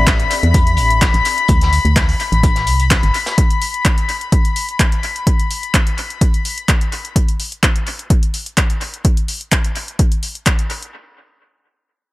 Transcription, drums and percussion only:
0.07 kick, snare, clap, closed hi-hat
0.20 closed hi-hat
0.31 closed hi-hat, open hi-hat
0.43 closed hi-hat
0.54 kick, closed hi-hat
0.67 closed hi-hat
0.77 closed hi-hat, open hi-hat
0.90 closed hi-hat
1.01 kick, snare, clap, closed hi-hat
1.14 closed hi-hat
1.25 closed hi-hat, open hi-hat
1.38 closed hi-hat
1.48 kick, closed hi-hat
1.61 snare, closed hi-hat
1.73 closed hi-hat, open hi-hat
1.85 closed hi-hat
1.96 kick, snare, clap, closed hi-hat
2.09 open hi-hat
2.20 closed hi-hat, open hi-hat
2.32 closed hi-hat
2.43 kick, closed hi-hat
2.56 snare, closed hi-hat
2.67 closed hi-hat, open hi-hat
2.80 closed hi-hat
2.91 kick, snare, clap, closed hi-hat
3.03 closed hi-hat
3.14 closed hi-hat, open hi-hat
3.26 snare, closed hi-hat
3.38 kick, closed hi-hat
3.50 closed hi-hat
3.62 open hi-hat
3.74 closed hi-hat
3.85 kick, clap, closed hi-hat
3.98 closed hi-hat
4.09 open hi-hat
4.21 closed hi-hat
4.32 kick, closed hi-hat
4.45 closed hi-hat
4.56 open hi-hat
4.69 closed hi-hat
4.80 kick, clap, closed hi-hat
4.92 closed hi-hat
5.03 open hi-hat
5.16 closed hi-hat
5.27 kick, closed hi-hat
5.39 closed hi-hat
5.51 open hi-hat
5.63 closed hi-hat
5.74 kick, clap, closed hi-hat
5.87 closed hi-hat
5.98 open hi-hat
6.10 closed hi-hat
6.21 kick, closed hi-hat
6.34 closed hi-hat
6.45 open hi-hat
6.58 closed hi-hat
6.69 kick, clap, closed hi-hat
6.81 closed hi-hat
6.92 open hi-hat
7.05 closed hi-hat
7.16 kick, closed hi-hat
7.28 closed hi-hat
7.40 open hi-hat
7.52 closed hi-hat
7.63 kick, clap, closed hi-hat
7.76 closed hi-hat
7.87 open hi-hat
7.99 closed hi-hat
8.10 kick, closed hi-hat
8.23 closed hi-hat
8.34 open hi-hat
8.46 closed hi-hat
8.57 kick, clap, closed hi-hat
8.70 closed hi-hat
8.81 open hi-hat
8.94 closed hi-hat
9.05 kick, closed hi-hat
9.17 closed hi-hat
9.28 open hi-hat
9.41 closed hi-hat
9.52 kick, clap, closed hi-hat
9.64 closed hi-hat
9.76 open hi-hat
9.88 closed hi-hat
9.99 kick, closed hi-hat
10.12 closed hi-hat
10.23 open hi-hat
10.35 closed hi-hat
10.46 kick, clap, closed hi-hat
10.59 closed hi-hat
10.70 open hi-hat
10.82 closed hi-hat

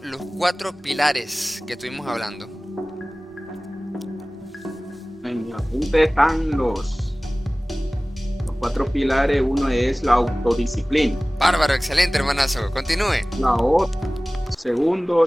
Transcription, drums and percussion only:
0.33 low conga
0.66 low conga
0.79 claves
2.20 low conga
2.54 low conga
3.01 low conga, claves
3.37 claves
4.08 low conga
4.41 low conga
4.54 claves
5.59 kick
5.82 open hi-hat
6.05 kick
6.29 open hi-hat
6.52 kick
6.76 open hi-hat
6.99 kick
7.23 open hi-hat
7.46 kick
7.70 open hi-hat
7.93 kick
8.16 open hi-hat
8.40 kick
8.63 open hi-hat
8.87 kick
9.10 open hi-hat
9.34 kick
9.57 open hi-hat
9.80 kick
10.04 open hi-hat
10.27 kick
10.51 open hi-hat
10.74 kick
10.98 open hi-hat
11.21 kick
11.45 open hi-hat
11.68 kick
11.91 open hi-hat
12.15 kick
12.38 open hi-hat
12.62 kick
12.85 open hi-hat
13.09 kick
13.32 open hi-hat
13.56 kick
13.79 open hi-hat
14.02 kick
14.26 open hi-hat
14.49 kick

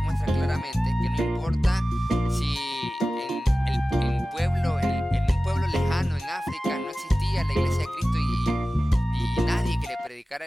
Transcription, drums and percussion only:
0.09 closed hi-hat
0.28 closed hi-hat
0.55 closed hi-hat
0.73 closed hi-hat
1.17 closed hi-hat
1.64 kick, cross-stick, closed hi-hat
1.91 closed hi-hat
2.11 cross-stick, closed hi-hat
2.38 closed hi-hat
2.56 closed hi-hat
3.00 closed hi-hat
3.29 closed hi-hat
3.46 kick, cross-stick, closed hi-hat
3.74 closed hi-hat
3.92 closed hi-hat
4.19 closed hi-hat
4.37 closed hi-hat
4.82 closed hi-hat
5.28 kick, cross-stick, closed hi-hat
5.56 closed hi-hat
5.74 closed hi-hat
6.03 closed hi-hat
6.19 closed hi-hat
6.64 closed hi-hat
6.93 closed hi-hat
7.10 kick, cross-stick, closed hi-hat
7.38 closed hi-hat
7.57 closed hi-hat
7.83 closed hi-hat
8.01 closed hi-hat
8.46 closed hi-hat
8.92 kick, cross-stick, closed hi-hat
9.20 closed hi-hat
9.39 cross-stick, closed hi-hat
9.65 cross-stick, closed hi-hat
9.84 closed hi-hat

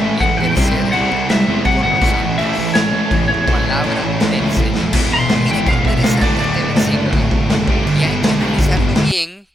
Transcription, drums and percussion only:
0.20 kick, crash
0.57 kick, crash
0.93 crash
1.29 snare, crash
1.65 kick, crash
2.01 kick, crash
2.39 crash
2.75 snare, crash
3.11 kick, crash
3.48 kick, crash
3.84 crash
4.20 snare, crash
4.56 kick, crash
4.75 snare
4.93 kick, crash
5.29 snare, crash
5.66 kick, crash
5.85 kick
6.03 snare, crash
6.21 kick, crash
6.40 crash
6.76 snare, crash
7.13 kick, crash
7.31 kick
7.50 snare, crash
7.68 kick
7.87 crash
8.23 snare, crash
8.59 kick, crash
8.77 kick
8.95 snare, crash

